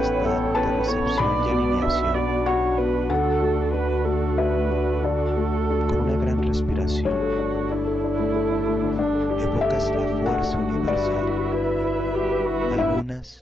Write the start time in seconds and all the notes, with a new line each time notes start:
Already playing: A1 B3 C#4 E4 A4 B4 C#5 F#5 G5
0.25 B3 A4
0.55 C#4 A4 B4 A5
0.88 B3 A4 C#5
1.18 B1 D4 F#4 D5 B5
1.51 B3 F#4
1.82 D4 F#4 E5
2.14 B3 F#4 D5
2.46 D4 F#4 C#5 F#5
2.77 B3 F#4 B4
3.09 D2 A3 A4 F#5
3.42 A3 F#4
3.74 D4 F#4 B4
4.05 A3 F#4 A4
4.38 D4 F#4 B4 E5
4.70 A3 F#4
5.03 D2 A4 D5
5.37 A3 F#4
5.70 D4 F#4
6.04 A3 F#4
6.38 D4 F#4
6.72 A3 F#4
7.05 G1 G2 A3 D4 F#4 A4 C#5
7.22 A4
7.38 D4
7.54 A4
7.71 D4 E4
7.87 A4
8.04 D4
8.19 A3
8.36 A4
8.51 D4
8.67 A3
8.82 D3
8.98 G2 D4 D5
9.15 A4
9.30 D4 G4
9.46 A4
9.61 D4 G4 E5
9.78 A4
9.94 D4
10.10 A3
10.25 F#4 A4 F#5
10.43 D4
10.58 A3
10.74 D3
10.88 G1 G2 G3 B4 D5 E5
11.05 F#4
11.21 E4
11.38 F#4
11.52 E4 B4
11.69 F#4
11.84 B4
11.99 E4
12.15 F#4 G4
12.31 B4
12.46 E4 F#4
12.63 B3
12.77 G2 E4 E5
12.94 F#4